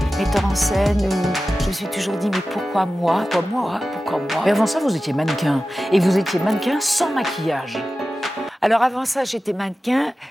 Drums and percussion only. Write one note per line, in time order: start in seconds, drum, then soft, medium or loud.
0.01 closed hi-hat soft
0.01 high conga medium
0.12 open hi-hat loud
0.12 tambourine medium
0.25 closed hi-hat soft
0.25 tambourine soft
0.37 kick loud
0.37 clap loud
0.37 closed hi-hat loud
0.37 tambourine soft
0.49 closed hi-hat soft
0.49 tambourine soft
0.49 high conga medium
0.61 clap soft
0.61 open hi-hat loud
0.61 tambourine medium
0.74 kick medium
0.74 closed hi-hat soft
0.74 tambourine soft
0.86 kick loud
0.86 closed hi-hat loud
0.86 tambourine medium
0.86 high conga loud
0.99 closed hi-hat soft
0.99 tambourine soft
1.10 open hi-hat loud
1.10 tambourine medium
1.24 closed hi-hat soft
1.24 tambourine soft
1.24 high conga medium
1.35 clap loud
1.35 closed hi-hat loud
1.35 tambourine medium
1.48 closed hi-hat soft
1.48 tambourine soft
1.60 open hi-hat loud
1.60 tambourine medium
1.60 high conga medium
1.73 closed hi-hat soft
1.73 tambourine soft
2.34 clap loud
3.32 clap loud
4.31 clap loud
4.55 clap soft
5.29 clap loud
6.27 clap loud
7.26 clap loud
8.24 clap loud